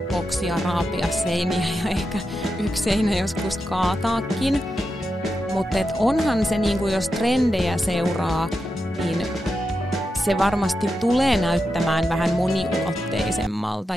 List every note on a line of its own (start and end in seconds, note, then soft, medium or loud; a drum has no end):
0.00 0.12 B4 medium
0.08 0.27 F#1 medium
0.08 0.37 F#3 medium
0.08 1.95 F#3 medium
0.08 0.37 A3 medium
0.08 1.95 A3 medium
0.08 1.94 C#4 medium
0.08 0.37 C#4 medium
0.08 1.95 F#4 medium
0.08 0.37 A4 medium
0.08 kick loud
0.08 snare loud
0.08 closed hi-hat medium
0.13 0.23 C#5 medium
0.33 0.51 C#2 medium
0.33 0.59 B4 medium
0.33 kick medium
0.33 closed hi-hat medium
0.44 0.72 F#3 medium
0.44 0.72 A3 medium
0.44 0.72 C#4 medium
0.44 0.73 A4 medium
0.56 0.82 F#2 loud
0.56 0.66 C#4 medium
0.56 0.66 F#4 medium
0.56 0.67 A4 medium
0.56 snare loud
0.56 closed hi-hat medium
0.61 0.95 C#5 medium
0.79 0.97 C#2 medium
0.79 1.07 F#3 medium
0.79 1.07 A3 medium
0.79 1.08 C#4 medium
0.79 1.02 G#4 medium
0.79 1.08 A4 medium
0.79 1.02 B4 medium
0.79 kick medium
0.79 closed hi-hat medium
0.96 1.00 D5 medium
1.03 1.20 C#2 medium
1.03 1.26 E4 medium
1.03 1.26 G#4 medium
1.03 1.29 E5 medium
1.03 kick loud
1.03 snare loud
1.03 closed hi-hat medium
1.13 1.42 F#3 medium
1.13 1.42 A3 medium
1.13 1.42 C#4 medium
1.13 1.42 A4 medium
1.26 1.44 F#2 medium
1.26 1.93 F#4 medium
1.26 1.72 F#5 medium
1.26 closed hi-hat medium
1.48 1.68 F#1 medium
1.48 1.86 F#3 medium
1.48 1.86 A3 medium
1.48 1.86 C#4 medium
1.48 1.59 C#4 medium
1.48 1.60 F#4 medium
1.48 1.56 G#4 medium
1.48 1.60 A4 medium
1.48 snare loud
1.48 closed hi-hat medium
1.55 1.90 A4 medium
1.73 1.91 G#1 medium
1.73 snare soft
1.73 closed hi-hat medium
1.95 2.14 E1 medium
1.95 2.24 E3 medium
1.95 3.82 E3 medium
1.95 2.24 G#3 medium
1.95 3.82 G#3 medium
1.95 3.82 B3 medium
1.95 2.24 B3 medium
1.95 3.82 E4 medium
1.95 2.24 G#4 medium
1.95 kick loud
1.95 snare medium
1.95 closed hi-hat medium
2.20 2.37 B1 medium
2.20 closed hi-hat medium
2.31 2.59 E3 medium
2.31 2.59 G#3 medium
2.31 2.60 B3 medium
2.31 2.60 G#4 medium
2.42 2.60 E2 loud
2.42 2.53 B3 medium
2.42 2.53 E4 medium
2.42 2.54 G#4 medium
2.42 snare loud
2.42 closed hi-hat medium
2.65 2.84 B1 medium
2.65 2.94 E3 medium
2.65 2.94 G#3 medium
2.65 2.94 B3 medium
2.65 2.94 D4 loud
2.65 kick medium
2.65 closed hi-hat medium
2.90 3.08 B1 medium
2.90 kick loud
2.90 snare loud
2.90 closed hi-hat medium
3.00 3.29 E3 medium
3.00 3.29 G#3 medium
3.00 3.29 B3 medium
3.00 3.29 E4 medium
3.13 3.30 E2 loud
3.13 closed hi-hat medium
3.36 3.62 C#2 medium
3.36 3.73 E3 medium
3.36 3.73 G#3 medium
3.36 3.46 B3 medium
3.36 3.74 B3 medium
3.36 3.47 E4 medium
3.36 3.74 G#4 medium
3.36 3.47 G#4 medium
3.36 snare medium
3.36 closed hi-hat medium
3.60 3.78 F1 medium
3.60 closed hi-hat medium
3.82 4.01 F#1 medium
3.82 4.11 F#3 medium
3.82 5.70 F#3 medium
3.82 4.11 A3 medium
3.82 5.70 A3 medium
3.82 4.11 C#4 medium
3.82 5.69 C#4 medium
3.82 5.69 F#4 medium
3.82 4.12 A4 loud
3.82 kick loud
3.82 snare medium
3.82 closed hi-hat medium
4.06 4.24 C#2 medium
4.06 closed hi-hat medium
4.17 4.46 F#3 medium
4.17 4.46 A3 medium
4.17 4.46 C#4 medium
4.17 4.47 A4 loud
4.29 4.47 F#2 loud
4.29 4.40 C#4 medium
4.29 4.40 F#4 medium
4.29 4.41 A4 medium
4.29 snare loud
4.29 closed hi-hat medium
4.52 4.71 C#2 medium
4.52 4.81 F#3 medium
4.52 4.81 A3 medium
4.52 4.81 C#4 medium
4.52 4.76 F#4 medium
4.52 4.82 A4 loud
4.52 kick loud
4.52 closed hi-hat medium
4.77 5.02 C#2 medium
4.77 5.00 A4 medium
4.77 5.00 C#5 medium
4.77 kick medium
4.77 snare loud
4.77 closed hi-hat medium
4.88 5.17 F#3 medium
4.88 5.17 A3 medium
4.88 5.17 C#4 medium
4.88 5.17 A4 medium
5.00 5.18 F#2 medium
5.00 5.67 F#4 medium
5.00 5.50 C#5 medium
5.00 closed hi-hat medium
5.23 5.41 F#1 medium
5.23 5.61 F#3 medium
5.23 5.61 A3 medium
5.23 5.33 C#4 medium
5.23 5.61 C#4 medium
5.23 5.34 F#4 medium
5.23 5.61 A4 medium
5.23 5.34 A4 medium
5.23 snare loud
5.23 closed hi-hat medium
5.47 5.65 D#1 medium
5.47 5.72 F#5 loud
5.47 closed hi-hat medium
5.69 5.89 E1 medium
5.69 7.56 E3 medium
5.69 5.98 E3 medium
5.69 7.56 G#3 medium
5.69 5.99 G#3 medium
5.69 7.56 B3 medium
5.69 5.99 B3 medium
5.69 7.56 E4 medium
5.69 5.99 G#4 medium
5.69 6.69 E5 loud
5.69 kick medium
5.69 snare loud
5.69 closed hi-hat medium
5.95 6.12 B1 loud
5.95 closed hi-hat medium
6.06 6.34 E3 medium
6.06 6.34 G#3 medium
6.06 6.34 B3 medium
6.06 6.34 G#4 medium
6.18 6.36 E2 medium
6.18 6.27 B3 medium
6.18 6.28 E4 medium
6.18 6.28 G#4 medium
6.18 snare medium
6.18 closed hi-hat medium
6.42 6.59 B1 medium
6.42 6.69 E3 medium
6.42 6.69 G#3 medium
6.42 6.70 B3 medium
6.42 6.70 G#4 loud
6.42 kick medium
6.42 closed hi-hat medium
6.65 6.82 B1 loud
6.65 7.10 C#5 medium
6.65 kick medium
6.65 snare loud
6.65 closed hi-hat medium
6.76 7.04 E3 medium
6.76 7.04 G#3 medium
6.76 7.04 B3 medium
6.76 7.05 G#4 medium
6.88 7.05 E2 loud
6.88 closed hi-hat medium
7.12 7.37 C#2 medium
7.12 7.48 E3 medium
7.12 7.49 G#3 medium
7.12 7.21 B3 medium
7.12 7.49 B3 medium
7.12 7.22 E4 medium
7.12 7.49 G#4 medium
7.12 7.22 G#4 medium
7.12 7.30 B4 medium
7.12 snare loud
7.12 closed hi-hat medium
7.30 7.36 G#4 medium
7.35 7.52 F1 medium
7.35 8.26 A4 medium
7.35 snare soft
7.35 closed hi-hat medium
7.58 7.76 F#1 medium
7.58 7.86 F#3 medium
7.58 9.43 F#3 medium
7.58 9.43 A3 medium
7.58 7.86 A3 medium
7.58 9.43 C#4 medium
7.58 7.86 C#4 medium
7.58 9.43 F#4 medium
7.58 7.87 A4 medium
7.58 kick loud
7.58 snare loud
7.58 closed hi-hat medium
7.83 8.00 C#2 medium
7.83 kick medium
7.83 closed hi-hat medium
7.93 8.21 F#3 medium
7.93 8.21 A3 medium
7.93 8.21 C#4 medium
7.93 8.21 E4 loud
8.04 8.21 F#2 medium
8.04 8.15 C#4 medium
8.04 8.15 F#4 medium
8.04 8.16 A4 medium
8.04 snare medium
8.04 closed hi-hat medium
8.28 8.46 C#2 medium
8.28 8.56 F#3 medium
8.28 8.56 A3 medium
8.28 8.56 C#4 medium
8.28 8.57 A4 medium
8.28 kick medium
8.28 closed hi-hat medium
8.51 8.69 C#2 medium
8.51 kick loud
8.51 snare loud
8.51 closed hi-hat medium
8.64 8.92 F#3 medium
8.64 8.92 A3 medium
8.64 8.92 C#4 medium
8.64 8.92 F#4 medium
8.75 8.92 F#2 medium
8.75 closed hi-hat medium
8.95 9.15 F#2 medium
8.95 9.35 F#3 medium
8.95 9.36 A3 medium
8.95 9.08 C#4 medium
8.95 9.00 D5 soft
8.99 9.36 C#4 medium
8.99 9.09 F#4 medium
8.99 9.36 A4 medium
8.99 9.09 A4 medium
8.99 9.41 C#5 medium
8.99 snare medium
9.12 snare medium
9.23 9.39 C#2 medium
9.23 snare medium
9.35 snare medium
9.41 11.30 F#3 medium
9.41 9.72 F#3 medium
9.41 10.37 B3 medium
9.41 9.73 B3 medium
9.41 10.37 D4 medium
9.41 10.37 F#4 medium
9.41 9.47 G#5 medium
9.45 9.63 B1 loud
9.45 9.73 D4 medium
9.45 9.73 B4 medium
9.45 9.95 F#5 medium
9.45 kick medium
9.45 snare loud
9.45 crash medium
9.69 9.95 F#1 medium
9.69 kick medium
9.69 closed hi-hat medium
9.79 10.16 F#3 medium
9.79 10.17 B3 medium
9.79 10.17 D4 medium
9.79 10.17 D5 medium
9.92 10.02 F#4 medium
9.92 10.02 B4 medium
9.92 10.03 D5 medium
9.92 10.18 A5 medium
9.92 snare medium
9.92 closed hi-hat medium
10.15 10.24 A1 medium
10.15 10.41 G#5 medium
10.15 kick medium
10.15 closed hi-hat medium
10.27 10.36 G#1 medium
10.27 10.39 F#3 medium
10.27 10.39 B3 medium
10.27 10.40 D4 medium
10.27 10.36 F#4 medium
10.27 10.35 B4 medium
10.27 10.40 B4 medium
10.27 10.35 D5 medium
10.38 10.56 F#1 medium
10.38 11.32 A3 medium
10.38 11.32 C#4 medium
10.38 11.32 F#4 medium
10.38 10.64 F#5 medium
10.38 snare loud
10.38 closed hi-hat medium
10.62 10.96 F#2 medium
10.62 10.99 F#3 medium
10.62 10.99 A3 medium
10.62 10.99 C#4 medium
10.62 11.00 A4 medium
10.62 10.75 A5 medium
10.62 closed hi-hat medium
10.85 10.95 F#4 medium
10.85 10.96 A4 medium
10.85 10.96 C#5 medium
10.85 11.35 F#5 medium
10.85 snare loud
10.85 closed hi-hat medium
11.08 11.26 D#1 medium
11.08 11.27 F#3 medium
11.08 11.27 A3 medium
11.08 11.28 C#4 medium
11.08 11.28 A4 medium
11.08 snare soft
11.08 closed hi-hat medium
11.31 11.50 E1 loud
11.31 13.17 E3 medium
11.31 11.59 G#3 medium
11.31 13.17 G#3 medium
11.31 11.59 B3 medium
11.31 12.25 B3 medium
11.31 11.60 E4 medium
11.31 12.24 E4 medium
11.31 11.60 B4 medium
11.31 11.81 D5 medium
11.31 kick loud
11.31 snare loud
11.31 closed hi-hat medium
11.57 11.82 B1 medium
11.57 kick medium
11.57 closed hi-hat medium
11.65 12.03 G#3 medium
11.65 12.03 B3 medium
11.65 12.03 E4 medium
11.65 12.04 B4 medium
11.79 11.88 B3 medium
11.79 11.89 E4 medium
11.79 11.89 G#4 medium
11.79 12.76 E5 medium
11.79 snare loud
11.79 closed hi-hat medium
12.03 12.11 C#2 medium
12.03 kick loud
12.03 closed hi-hat medium
12.12 12.22 B1 medium
12.12 12.25 G#3 medium
12.12 12.25 B3 medium
12.12 12.22 B3 medium
12.12 12.25 E4 medium
12.12 12.22 E4 medium
12.12 12.21 G#4 medium
12.12 12.25 C#5 medium
12.25 12.51 C#2 loud
12.25 13.18 C#4 medium
12.25 13.18 E4 medium
12.25 snare loud
12.25 closed hi-hat medium
12.48 12.85 G#3 medium
12.48 12.86 C#4 medium
12.48 12.86 E4 medium
12.48 12.71 F#4 medium
12.48 12.86 C#5 medium
12.48 closed hi-hat medium
12.61 12.86 E2 medium
12.72 12.94 E4 medium
12.72 12.81 E4 medium
12.72 12.94 G#4 medium
12.72 12.82 G#4 medium
12.72 12.82 C#5 medium
12.72 13.22 C#5 medium
12.72 snare loud
12.72 closed hi-hat medium
12.95 13.12 A#1 medium
12.95 13.14 G#3 medium
12.95 13.14 C#4 medium
12.95 13.40 C#4 medium
12.95 13.40 E4 medium
12.95 13.14 E4 medium
12.95 13.15 C#5 medium
12.95 snare soft
12.95 closed hi-hat medium
13.17 13.36 B1 loud
13.17 13.47 F#3 medium
13.17 13.47 B3 medium
13.17 13.46 B3 medium
13.17 13.47 D4 medium
13.17 13.46 D4 medium
13.17 13.47 F#4 medium
13.17 13.46 F#4 medium
13.17 13.47 D5 medium
13.17 13.47 F#5 loud
13.17 kick medium
13.17 snare medium
13.17 closed hi-hat medium
13.42 13.47 F#1 medium
13.42 kick medium
13.42 closed hi-hat medium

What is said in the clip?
boksia raapia seiniä ja ehkä yksi seinä joskus kaataakin. Mutta onhan se, niin kuin jos trendejä seuraa, niin se varmasti tulee näyttämään vähän moniulotteisemmalta